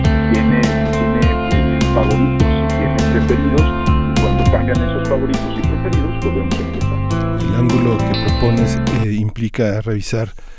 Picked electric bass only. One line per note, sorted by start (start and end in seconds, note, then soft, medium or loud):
0.05 0.47 D2 loud
0.49 0.63 D2 loud
0.63 1.48 D2 medium
1.52 1.80 D2 loud
1.81 2.09 C2 medium
2.11 2.39 C2 medium
2.40 2.82 D2 loud
2.85 2.98 D2 medium
2.99 3.83 D2 medium
3.87 4.15 D2 medium
4.17 4.45 C2 medium
4.46 4.74 G1 medium
4.75 5.60 A1 medium
5.64 6.20 A1 medium
6.23 6.79 E2 medium
6.81 7.09 G1 medium
7.11 7.95 A1 medium
7.99 8.55 A1 medium
8.58 9.04 C2 medium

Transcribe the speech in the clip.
tiene, tiene favoritos y tiene preferidos y cuando cambian esos favoritos y preferidos volvemos a empezar. El ángulo que propones eh, implica revisar